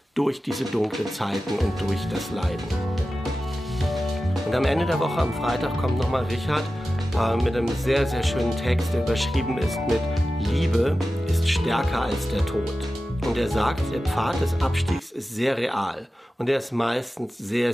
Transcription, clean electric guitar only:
3.12 F#4
3.25 A4
3.40 F#4
4.78 B4
4.92 A4
5.05 F#4
5.19 E4
5.33 D4
9.21 B4
9.34 A4
9.48 F#4
9.62 E4
9.76 D4
11.56 B4
11.70 G#4
11.97 E4

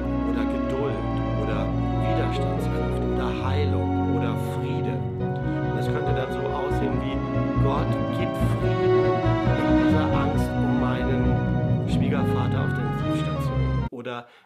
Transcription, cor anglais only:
0.04 C#5
1.72 C#5
2.58 D#5
3.00 D#5
3.43 A#4
5.20 B4
6.49 B4
6.92 C#5
7.77 C#5
8.61 C#5
9.47 B4
9.91 A#4
10.34 B4
12.13 G#4
12.57 F#4
12.80 G#4
13.03 D#5
13.36 C#5
13.47 C5
13.81 A#4

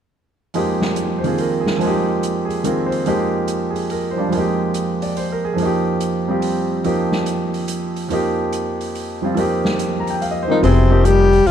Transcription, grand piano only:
0.54 F2 F3 G#3 A#3 D#4 G4
1.19 C5
1.24 D#3 A#3 C4 F4 G#4
1.41 A#4
1.61 G#4
1.77 F2 F3
1.81 G#3 A#3
1.85 D#4 G4
2.45 G#4
2.64 D#3 A#3 C4 F4 G#4 A#4
2.86 C5
3.06 F2 F3 G#3 A#3 D#4 G4
3.70 G#4
3.91 A#4
4.11 C5
4.16 F3 G3 D4 F4
4.28 F2 F3
4.32 G#3 A#3
4.37 D#4 G4
5.02 D5
5.17 C5
5.32 A#4
5.45 G#4
5.54 F2 F3
5.60 A#3 D#4
5.65 G4
6.28 G3 C4 F4 G4
6.84 F2 F3 A#3 D#4 G4
8.09 F2 F3 A#3 D#4
8.13 G4
9.22 F3 G3 C4 F4
9.34 F2 F3 A#3 D#4
9.39 G4
10.00 A#5
10.10 G5
10.21 F5
10.31 D#5
10.43 C5
10.48 F3 G3 C4 F4
10.53 A#4
10.62 F#3 B3 E4 G#4
10.90 F3 A#3 D#4 G4

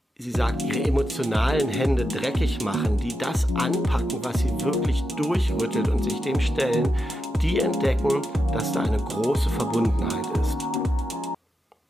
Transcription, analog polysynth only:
0.35 D#3 F#3 A#3 C#4 F5
0.73 D#3 F#3 A#3 C#4 F4
1.48 E3 G#3 A#3 C#4 F#4
1.73 E3 G#3 A#3 C#4 F#4
1.98 E3 G#3 A#3 C#4 F#4
2.34 D#3 A#3 B3 C#4 D#4
2.73 D#3 A#3 B3 C#4 F#4
3.48 F3 G#3 A#3 C#4 F4
3.73 F3 G#3 A#3 C#4 G#4
3.98 F3 G#3 A#3 C#4 F4
4.34 D#3 F#3 A#3 C#4 F5
4.73 D#3 F#3 A#3 C#4 F4
5.48 E3 G#3 A#3 C#4 F#4
5.73 E3 G#3 A#3 C#4 F#4
5.98 E3 G#3 A#3 C#4 F#4
6.34 D#3 A#3 B3 C#4 D#4
6.73 D#3 A#3 B3 C#4 F#4
7.48 F3 G#3 A#3 C#4 F4
7.73 F3 G#3 A#3 C#4 G#4
7.98 F3 G#3 A#3 C#4 F4
8.35 D#3 F#3 A#3 C#4 F5
8.73 D#3 F#3 A#3 C#4 F4
9.48 E3 G#3 A#3 C#4 F#4
9.73 E3 G#3 A#3 C#4 F#4
9.98 E3 G#3 A#3 C#4 F#4
10.35 D#3 A#3 B3 C#4 D#4
10.73 D#3 A#3 B3 C#4 F#4

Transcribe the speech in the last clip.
sie sagt, ihre emotionalen Hände dreckig machen, die das anpacken, was sie wirklich durchrüttelt und sich dem stellen, die entdecken, dass da eine große Verbundenheit ist.